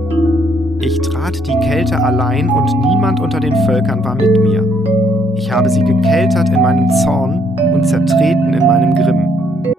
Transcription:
0.11 E2 C#4 D#4 E4
0.80 E2 C#4 D#4 G#4
1.48 A2 B3 C#4 E5
1.56 A2 B3 C#4
1.64 A2 B3 C#4
1.71 A2 B3 C#4
1.79 B3 C#4
1.84 A2 C#4
1.90 A2 B3 C#4
1.98 A2 B3 C#4 F#5
2.07 A2 B3 C#4
2.15 B3 C#4
2.20 A2 B3
2.26 A2 C#4
2.32 B3 C#4
2.39 A2 B3 C#4
2.48 A2 B3 C#4 G#5
2.56 A2 B3 C#4
2.65 A2 B3 C#4
2.73 A2 B3 C#4
2.81 A2 B3 C#4 F#5
2.89 B3 C#4
2.94 A2 C#4
2.99 B3
3.03 A2 C#4
3.08 B3 C#4
3.13 A2 B3
3.20 A2 B3 C#4
3.27 B3 C#4
3.32 A2 B3 C#4
3.41 A2 B3 C#4
3.51 A2 F#3 G#3 E5
4.19 A2 F#3 G#3 A4
4.86 A2 F#3 G#3 C#5
5.53 G#2 F#3 B3 D#5
5.62 G#2 F#3 B3
5.72 G#2 F#3 B3
5.80 F#3 B3
5.85 G#2
5.89 F#3 B3
5.96 G#2 F#3 B3
6.05 G#2 F#3 B3 E5
6.15 G#2 F#3 B3
6.24 F#3 B3
6.30 G#2 B3
6.35 F#3
6.40 G#2 B3
6.45 F#3
6.50 G#2 F#3 B3
6.55 B3 F#5
6.62 G#2 F#3
6.69 F#3 B3
6.73 G#2
6.78 F#3 B3
6.89 B2 F#3 D4 E5
7.58 D3 F3 C4 D5
7.65 D3 F3 C4
7.73 D3 F3 C4
7.80 D3 C4
7.84 F3 C4
7.91 D3 F3
7.95 C4
8.00 D3 F3 C4
8.09 D3 F3 C4 E5
8.18 D3 F3 C4
8.25 D3 C4
8.29 F3 C4
8.34 D3 F3
8.40 D3 C4
8.46 F3 C4
8.52 D3 F3 C4
8.60 D3 F3 C4 F5
8.69 D3 F3 C4
8.78 D3 F3 C4
8.85 D3 F3 C4
8.96 F3 G#3 C4 D#5
9.65 B2 A3 C#4 B4

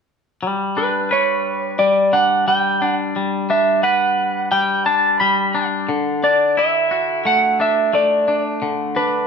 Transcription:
0.43 G3
0.77 D4 B4
1.11 B4 C#5
1.79 G3 D5
2.13 D4 F#5
2.48 G3 G5
2.82 D4 F#5
3.16 G3
3.50 D4 E5
3.83 B4 F#5
4.52 G3 G5
4.86 D4 A5
5.20 G3 B5
5.55 D4
5.89 D3
6.23 D4 D5
6.57 E4 E5
6.91 F#4
7.25 A3 F#5
7.60 D4 E5
7.93 A3 D5
8.28 D4
8.62 D3
8.96 D4 B4

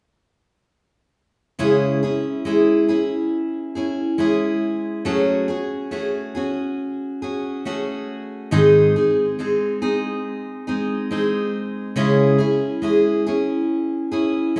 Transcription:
1.59 C#3 G#3 C#4 E4 G#4
2.03 C#4 E4 G#4
2.45 G#3 C#4 E4 G#4
2.88 C#4 E4 G#4
3.75 C#4 E4 G#4
4.18 G#3 C#4 E4 G#4
5.05 F#3 A3 C#4 F#4 G#4
5.48 C#4 F#4 G#4
5.91 A3 C#4 F#4 G#4
6.35 C#4 F#4 G#4
7.22 C#4 F#4 G#4
7.65 A3 C#4 F#4 G#4
8.51 G#2 D#3 G#3 C4 D#4 G#4
8.96 G#3 C4 D#4 G#4
9.39 G#3 C4 D#4 G#4
9.82 G#3 C4 D#4 G#4
10.67 G#3 C4 D#4 G#4
11.11 G#3 C4 D#4 G#4
11.96 C#3 G#3 C#4 E4 G#4
12.38 C#4 E4 G#4
12.82 G#3 C#4 E4 G#4
13.26 C#4 E4 G#4
14.12 C#4 E4 G#4
14.56 G#3 C#4

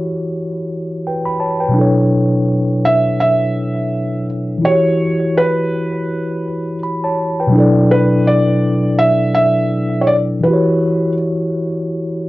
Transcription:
Already playing: E3 E4 F#4 G4 C#5
1.07 B4 G5
1.25 B5
1.40 C#5 A5
1.60 B4 G5
1.68 B2 F#3
1.74 D4 E4
1.79 A4 C#5
2.85 E5
3.20 E5
4.58 E3 E4
4.65 F#4 G4 C#5
4.71 C#5
5.38 B4
6.83 B5
7.04 C#5 A5
7.40 B4 G5
7.47 B2 F#3
7.52 D4 E4
7.57 A4 D5
7.91 B4
8.27 D5
8.99 E5
9.35 E5
10.01 C#5
10.07 D5
10.41 E3 E4 B4
10.47 F#4 G4
10.53 C#5

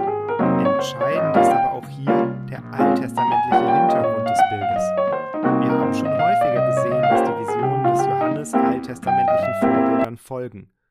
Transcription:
0.03 G#1
0.07 G#4
0.28 A#4
0.39 F1 F#3 A#3 C4 D#4
0.43 C5
0.62 C#5, muted upright bass stroke
0.75 F#1
0.79 C5
1.01 C#5
1.11 G#1 D#5
1.34 G3 A#3 C#4 F4 F5
1.47 D#2 G5
1.83 C#2
2.07 G3 A#3 C#4 F4
2.19 C2
2.55 A#1
2.78 G#3 C4 C#4 F4
2.91 A#2
3.17 A#5
3.27 F2
3.32 G#5
3.51 G3 A#3 C#4 F4 F#5
3.64 D#2
3.68 G5
3.89 D#5
4.00 A#2 C#5
4.26 F5
4.36 G#2 F#5
4.61 F5
4.71 F#2
4.76 D#5
4.97 C#5
5.07 D#2
5.12 C5
5.30 D#4, muted upright bass stroke
5.43 C2 A#3 C4 D#4 F#4
5.48 F#4
5.69 A#4
5.79 G#1 C5
6.05 D#5
6.15 A#1
6.19 F5
6.41 D5
6.51 C2
6.56 D#5
6.77 C#5
6.87 C#2
6.91 D#5
7.03 F5
7.10 A#3 C#4 F4 G4, muted upright bass stroke
7.15 C5
7.23 D#2 A#4
7.48 G#4
7.59 C2 G4
7.84 F4
7.95 C#2 G4
8.18 D#4, muted upright bass stroke
8.31 D#2
8.53 A#3 C4 E4 G4
8.67 E2
9.03 F#2
9.07 G5
9.28 D#5
9.39 G2 D#5 E5
9.61 A#3 C4 E4 G4
9.74 E2
9.99 E5

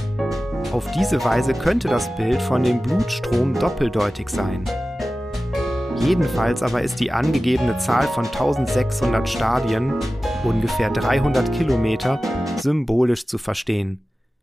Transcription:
Already playing: G#1 G#4 C5 D#5
0.19 D#3 G#3 C#4 F4 G#4 C#5
0.30 F1, brush sweep, snare
0.52 D#3 G#3 C#4 F4
0.63 F#1, snare, hi-hat pedal
0.86 F5, snare
0.97 G#1 B4 D#5 G#5, brush sweep, snare
1.19 D#5 F#5 A#5, muted upright bass stroke, snare, ride
1.30 A#1 D#3 G#3 C#4 F#4, hi-hat pedal
1.53 snare
1.64 C#2, brush sweep, snare
1.75 B1
1.87 G#1 D#3 G#3 C#4 G#4 B4 F5 G#5
1.97 F2, snare, hi-hat pedal
2.21 F#5
2.31 F#2 G#4 A#4 F5, brush sweep, snare
2.53 D#3 G#3 C#4 F4
2.64 G#2 F5, snare, hi-hat pedal
2.87 G#4 A#4 D#5, snare
2.98 A#2, brush sweep, snare
3.23 F4 G#4 C5
3.32 F#2, snare, hi-hat pedal
3.54 D#3 G#3 C#4 G#4 F5, snare
3.66 D#2 F#4 A#4 D#5, brush sweep, snare
3.87 muted upright bass stroke
3.98 C#2, snare, hi-hat pedal
4.32 G#1 C3 F3 A#3 D#4, brush sweep, snare
4.65 C2 C5 F5, snare, hi-hat pedal
4.99 C#2 G#4 C5 D#5, brush sweep, snare
5.33 A#1, snare, hi-hat pedal
5.53 F4 G#4 C#5, kick, ride
5.66 C2, brush sweep
5.89 C3 F3 A#3 D#4
6.00 A#1, snare, hi-hat pedal
6.21 C5, snare
6.32 G#1 C#3 F#3 B3 D#4 F#4 B4, brush sweep, snare
6.66 B1, snare, hi-hat pedal
6.89 snare
6.99 C#2, mid tom
7.23 F3 A3 B3 E4, snare
7.33 F2, hi-hat pedal, high tom
7.55 C#5 G#5, kick, ride
7.59 D#5
7.67 F#2, brush sweep
7.89 D#3 G#3 C#4 F#4, snare
8.00 D#2 C#5 D#5 A#5, snare, hi-hat pedal
8.23 snare
8.34 C#2 C#5 D#5 G#5, brush sweep, snare
8.56 F#5
8.67 G#1 G#4 A#4 D#5, snare, hi-hat pedal
9.01 G1 F3 A#3 D#4 F4 G4 A#4 C#5, brush sweep, snare
9.34 F1 F5, snare, hi-hat pedal
9.56 G#4 A#4 E5, snare
9.67 F#1, brush sweep, snare
9.88 A#3 C#4 E4 G#4
10.00 G#1, snare, hi-hat pedal
10.22 C5 D#5 G#5, kick, crash
10.34 F1, brush sweep
10.66 F#1 D#5 A#5, snare, hi-hat pedal
10.89 F3 A#3 D#4 G#4
11.00 G#1 C5 D#5 G#5, brush sweep, snare
11.24 F#5
11.34 A#1 F3 A#3 D#4 F4 G#4 C5 F5, snare, hi-hat pedal
11.56 snare
11.68 C2 F#4 A#4 D#5, brush sweep, snare
11.89 muted upright bass stroke
12.01 D#2 F#5, snare, hi-hat pedal
12.23 F#3 A3 C4 D#4 A4 C5 F5, snare, ride
12.34 F2
12.46 snare
12.57 snare

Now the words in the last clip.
Auf diese Weise könnte das Bild von dem Blutstrom doppeldeutig sein. Jedenfalls aber ist die angegebene Zahl von 1600 Stadien, ungefähr 300 Kilometer, symbolisch zu verstehen.